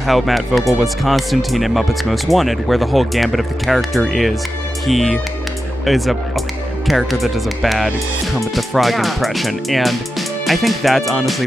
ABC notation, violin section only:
X:1
M:4/4
L:1/8
Q:"Swing 16ths" 1/4=147
K:Dphr
V:1 name="Violin section"
f2 d3 c3 | A3 z3 A2 | c2 d3 d3 | e3 z3 f2 |
d2 c3 A3 | A3 z3 A2 | c2 d3 d3 |]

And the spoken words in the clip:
how Matt Vogel was Constantine in Muppets Most Wanted, where the whole gambit of the character is he is a, a character that does a bad Kermit the Frog Yeah. impression, and I think that's honestly